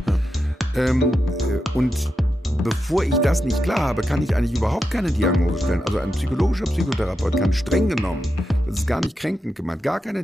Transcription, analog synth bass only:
0.35 0.52 D2 loud
0.87 1.05 D2 medium
1.40 1.58 C2 medium
1.93 2.10 D2 loud
2.45 2.63 D2 medium
2.98 3.15 D2 medium
3.50 3.68 C2 medium
4.03 4.21 D2 loud
4.56 4.73 D2 medium
5.08 5.26 D2 medium
5.61 5.79 C2 medium
6.14 6.31 D2 loud
6.66 6.84 D2 loud
7.19 7.36 D2 medium
7.71 7.89 D2 medium
8.24 8.42 D2 medium
8.77 8.94 D2 loud

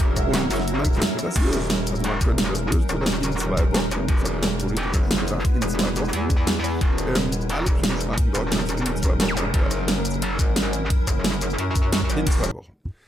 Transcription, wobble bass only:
0.00 0.49 E1 loud
0.51 1.00 F#1 loud
1.36 2.20 D#1 medium
2.21 2.71 E1 medium
2.89 3.39 D#1 loud
3.40 3.90 D#1 loud
3.92 4.07 E1 loud
4.08 4.92 E1 medium
4.94 5.43 F#1 loud
5.62 6.12 E1 loud
6.13 6.80 E2 loud
6.81 7.65 D#1 medium
7.66 8.16 E1 loud
8.35 8.84 D#1 loud
8.86 9.36 D#1 loud
9.37 9.53 E1 loud
9.54 10.38 F#1 medium
10.39 10.89 G#1 medium
11.07 11.57 F#1 loud
11.59 12.08 F#2 loud
12.10 12.25 G#1 loud
12.27 12.51 D#1 medium

